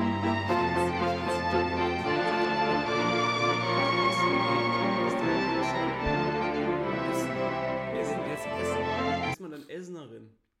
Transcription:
Already playing: double bass section G1, cello section G2, violin section A#5
0.22 viola section A#3 E4, violin section G4 E5 A#5
0.49 double bass section F1, cello section F2, viola section F3 F4, violin section A4 C5 A5
0.75 viola section F3 F4, violin section A4 C5
0.90 violin section G5
1.01 viola section F3 F4, violin section A4 C5 F5
1.27 double bass section F1, cello section F2, viola section F3 F4, violin section A4 C5 A5
1.53 viola section F3 F4, violin section A4 C5
1.79 viola section F3 F4, violin section A4 C5 G5
2.05 cello section D2, double bass section D2, viola section D3 F4, violin section F4 D5 A5
2.18 viola section F3 D4, violin section A4 F5
2.31 viola section D3 F4, violin section F4 D5
2.45 viola section F3 D4, violin section A4 F5
2.58 viola section D3 F4, violin section F4 D5
2.72 viola section F3 D4, violin section A4 F5
2.85 double bass section A#1, cello section A#2, viola section D3 F4, violin section D5 F5 D6
2.99 viola section F3 D4, violin section A#4 D5
3.11 viola section D3 F4, violin section D5 F5
3.24 viola section F3 D4, violin section A#4 D5
3.37 viola section D3 F4, violin section D5 F5
3.49 viola section F3 D4, violin section A#4 D5
3.63 viola section F3 F4, violin section A#4 C#5 C#6
3.76 viola section G3 C#4, violin section G4 A#4
3.90 viola section F3 F4, violin section A#4 C#5
4.03 viola section G3 C#4, violin section G4 A#4
4.15 viola section F3 F4, violin section A#4 C#5
4.29 viola section G3 C#4, violin section G4 A#4
4.42 viola section F3 F4, violin section A#4 C#5 C#6
4.56 viola section G3 C#4, violin section G4 A#4
4.69 viola section F3 F4, violin section A#4 C#5
4.82 viola section G3 C#4, violin section G4 A#4
4.95 viola section F3 F4, violin section A#4 C#5
5.07 viola section G3 C#4, violin section G4 A#4
5.21 double bass section C2, cello section C3, viola section E3 E4, violin section A#4 C5 A5
5.35 viola section G3 C4, violin section G4 A#4
5.47 viola section E3 E4, violin section A#4 C5
5.61 viola section G3 C4, violin section G4 A#4 G5
5.74 viola section E3 E4, violin section A#4 C5 A#5
5.88 viola section G3 C4, violin section G4 A#4
6.00 double bass section D2, cello section D3, viola section A3 D4, violin section F4 A4 A5
6.14 viola section F3 F4, violin section D4 F4
6.28 viola section A3 D4, violin section F4 A4
6.41 viola section F3 F4, violin section D4 F4 G5
6.54 viola section A3 D4, violin section F4 A4 F5
6.68 viola section F3 F4, violin section D4 F4
6.81 double bass section C2, cello section C3, viola section G3 E4, violin section E4 C5 E5
6.94 viola section E3 C4, violin section G4 E5
7.08 viola section G3 E4, violin section E4 C5
7.22 viola section E3 C4, violin section G4 E5
7.35 viola section G3 E4, violin section E4 C5
7.49 viola section E3 C4, violin section G4 E5
7.63 viola section G3, violin section E4 C5
7.77 violin section G4 E5
7.90 viola section A3, violin section E4 C5
8.05 violin section G4 E5
8.17 viola section G3, violin section E4 C5
8.31 violin section G4 E5
8.43 double bass section F1, cello section F2, violin section A4 D5
8.71 viola section C4 A4
8.85 violin section E5
8.96 viola section C4 A4, violin section F5
9.22 double bass section C2, cello section C3, violin section E4 G5

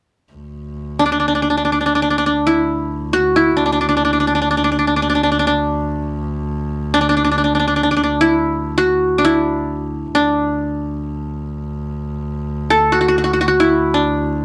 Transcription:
0.32 double bass D2
0.99 qanun D4
1.06 qanun D4
1.12 qanun D4
1.20 qanun D4
1.28 qanun D4
1.35 qanun D4
1.42 qanun D4
1.50 qanun D4
1.57 qanun D4
1.65 qanun D4
1.72 qanun D4
1.81 qanun D4
1.86 qanun D4
1.95 qanun D4
2.02 qanun D4
2.10 qanun D4
2.18 qanun D4
2.26 qanun D4
2.47 qanun E4
3.13 qanun F#4
3.36 qanun E4
3.57 qanun D4
3.66 qanun D4
3.72 qanun D4
3.81 qanun D4
3.89 qanun D4
3.97 qanun D4
4.05 qanun D4
4.13 qanun D4
4.20 qanun D4
4.27 qanun D4
4.35 qanun D4
4.42 qanun D4
4.51 qanun D4
4.57 qanun D4
4.64 qanun D4
4.72 qanun D4
4.79 qanun D4
4.87 qanun D4
4.96 qanun D4
5.02 qanun D4
5.10 qanun D4
5.15 qanun D4
5.23 qanun D4
5.32 qanun D4
5.39 qanun D4
5.47 qanun D4
6.94 qanun D4
7.01 qanun D4
7.09 qanun D4
7.17 qanun D4
7.24 qanun D4
7.31 qanun D4
7.38 qanun D4
7.44 qanun D4
7.55 qanun D4
7.60 qanun D4
7.68 qanun D4
7.76 qanun D4
7.83 qanun D4
7.91 qanun D4
7.97 qanun D4
8.03 qanun D4
8.21 qanun E4
8.78 qanun F#4
9.18 qanun D4
9.25 qanun E4
10.15 double bass D2, qanun D4
12.70 qanun A4
12.92 qanun F#4
13.01 qanun F#4
13.08 qanun F#4
13.18 qanun F#4
13.24 qanun F#4
13.33 qanun F#4
13.41 qanun F#4
13.48 qanun F#4
13.60 qanun E4
13.94 qanun D4

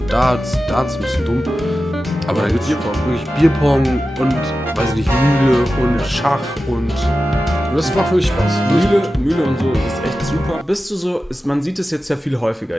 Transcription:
Already playing: upright bass G1, steel-string acoustic guitar F4 G#4
0.08 alto saxophone C5, ride
0.21 upright bass B1, steel-string acoustic guitar G3 B3 F4 G#4, alto saxophone D5, kick, hi-hat pedal, ride
0.53 alto saxophone D#5, kick, ride
0.67 upright bass C2, steel-string acoustic guitar C3 A#3 D#4 G4, upright piano A#3 C4 D4 D#4 G4, kick, ride
0.71 alto saxophone D5
1.00 alto saxophone C5, snare
1.13 upright bass D#2, steel-string acoustic guitar C3 A#3 D#4 G4, kick, hi-hat pedal, ride
1.19 alto saxophone A#4
1.45 upright piano A3 C4 D4 D#4 G4, alto saxophone G#4, ride
1.59 upright bass F2, steel-string acoustic guitar F2 D#3 A3, alto saxophone A4, kick, ride
1.63 steel-string acoustic guitar D4
1.93 alto saxophone D4
2.02 steel-string acoustic guitar F2 D#3, upright bass G2, trombone section D#3 A3 C4, trumpet section A3 D#4 G4 A#4 C5, kick, hi-hat pedal, ride
2.07 steel-string acoustic guitar A3 D4
2.35 trombone section A3 C4 D#4, trumpet section C4 G4 A4 D#5, snare, ride
2.49 upright bass F2, steel-string acoustic guitar A#2 G#3 D4 G4, trombone section F3 G#3 D4, trumpet section C4 F4 G#4 D5, kick, ride
2.65 snare
2.80 snare
2.94 upright bass D#2, steel-string acoustic guitar A#2 G#3 D4 G4, kick, hi-hat pedal, ride
3.25 trombone section G#3 D4 F4, trumpet section D4 G#4 C5 F5, ride
3.39 upright bass D2, steel-string acoustic guitar A#2, trombone section G#3 D4 G4, trumpet section F4 C5 D5 G5, kick, ride
3.43 steel-string acoustic guitar G#3 D4 G4
3.78 trumpet section G#5
3.84 upright bass C2, steel-string acoustic guitar A#2 G#3 D4 G4, trumpet section G5, kick, hi-hat pedal, ride
3.93 trumpet section F5
4.06 trumpet section G5
4.16 saxophone section G3 C#4 F4 C5, trombone section G#3 D4 F4, trumpet section D4 G#4 C5 F5, ride
4.30 upright bass D#2, steel-string acoustic guitar D#3 C#4, trombone section G3 A#3 D#4, trumpet section C#4 G4 A#4 D#5, kick, ride
4.35 steel-string acoustic guitar G4 C5
4.61 trombone section A#3 C#4 F4, trumpet section C#4 G4 F5
4.65 trumpet section A#4
4.76 upright bass C#2, steel-string acoustic guitar D#3 C#4, trombone section A#3 C#4 G4, trumpet section F4 A#4 C#5 G5, kick, hi-hat pedal, ride
4.80 steel-string acoustic guitar G4 C5
5.07 trombone section G3 A#3 C#4, trumpet section G4 C#5 F5 A#5, kick, crash
5.21 upright bass C2, steel-string acoustic guitar D#3 C#4 G4
5.25 steel-string acoustic guitar C5
5.52 saxophone section G3 C#4 F4 C5, snare
5.66 upright bass G1, steel-string acoustic guitar D#3 C#4 G4, trombone section G3 A#3 C#4, trumpet section A#3 F4 G4 C#5, kick, hi-hat pedal, ride
5.70 steel-string acoustic guitar C5
5.97 trombone section G3 A#3 D#4, trumpet section C#4 G4 A#4 D#5, snare
6.11 upright bass A#1, steel-string acoustic guitar A#2 G#3, trombone section F3 G#3 D4, trumpet section C4 F4 G#4 D5, kick, ride
6.15 steel-string acoustic guitar D4 G4
6.42 saxophone section G#3 D4 G4 C5, snare
6.56 upright bass C2, steel-string acoustic guitar A#2 G#3 D4 G4, kick, hi-hat pedal, ride
6.88 trombone section G#3 D4 F4, trumpet section D4 G#4 C5 F5, snare
7.02 upright bass D2, steel-string acoustic guitar A#2 G#3 D4 G4, kick, snare, ride
7.32 saxophone section G#3 D4 G#4 D5, kick
7.47 upright bass D#2, steel-string acoustic guitar A#2 G#3 D4 G4, kick, hi-hat pedal, ride
7.78 trombone section G#3 D4 G4, trumpet section F4 D5 G5, ride
7.83 trumpet section C5
7.93 upright bass F2, steel-string acoustic guitar F3 C4 D#4, trombone section C4, trumpet section D#4 G#4 C5 F5, kick, ride
7.97 trombone section G#3 F4, steel-string acoustic guitar G#4
8.23 saxophone section G#3 D#4 F4 C5, kick, crash
8.27 trombone section G#3 C4 F4, trumpet section D#4 G#4 C5 F5
8.38 upright bass G#2, steel-string acoustic guitar F3 C4 D#4 G#4, hi-hat pedal
8.54 snare
8.69 saxophone section G#3 D4 G4 D5, snare, ride
8.84 steel-string acoustic guitar A#2 G#3 D4 G4, upright bass A#2, kick, snare
9.15 kick
9.29 upright bass F2, steel-string acoustic guitar A#2 G#3 D4 G4, trombone section F3 G#3 C4, trumpet section G#3 D4 F4 C5, hi-hat pedal
9.45 floor tom
9.60 trumpet section C4 F4 G#4 D#5, trombone section D#4, floor tom
9.74 upright bass D#2, steel-string acoustic guitar D#3 C#4 G4, saxophone section G3 C#4 F4 C#5, trombone section G3 A#3 C#4, trumpet section A#3 F4 G4 C#5, kick, crash
9.78 steel-string acoustic guitar C5
10.05 muted upright bass stroke, snare, ride
10.20 upright bass C#2, steel-string acoustic guitar D#3 C#4 G4 C5, kick, hi-hat pedal, ride
10.51 trombone section A#3 C#4 F4, trumpet section C#4 G4 A#4 F5

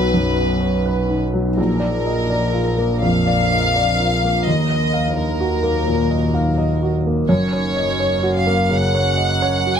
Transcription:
Already playing: grand piano B1 F#3 D#4 B4 C#5, double bass B1, ambient pad F#3 D#4 F#4, violin section B4
0.14 grand piano F#2
0.37 grand piano B4
0.60 grand piano C#5
0.86 grand piano B4
1.10 grand piano D#4
1.34 grand piano F#3
1.57 grand piano A#1, double bass A#1, ambient pad F3 D4 A#4, violin section A#4
1.80 grand piano D5
2.06 grand piano D#5
2.30 grand piano D5
2.54 grand piano F4
2.77 grand piano A#3
3.02 grand piano F2, violin section F5
3.27 grand piano D5
3.52 grand piano D#5
3.76 grand piano D5
4.00 grand piano F4
4.24 grand piano A#3
4.46 double bass D#2, grand piano D#2, ambient pad F#3 D#4, violin section D#5
4.70 grand piano D#5
4.94 grand piano F5
5.17 violin section A#4, grand piano D#5
5.40 grand piano F#4
5.63 grand piano A#3
5.87 grand piano A#2
6.10 grand piano D#5
6.34 grand piano F5
6.58 grand piano D#5
6.83 grand piano F#4
7.07 grand piano A#3
7.28 double bass F#1, grand piano F#2, ambient pad C#4 A#4, violin section C#5
7.53 grand piano C#5
7.76 grand piano D#5
8.00 grand piano C#5
8.23 grand piano F#4
8.35 violin section F5
8.47 grand piano A#3
8.71 grand piano C#3, violin section F#5
8.95 grand piano C#5
9.17 grand piano D#5
9.42 grand piano C#5
9.67 grand piano F#4

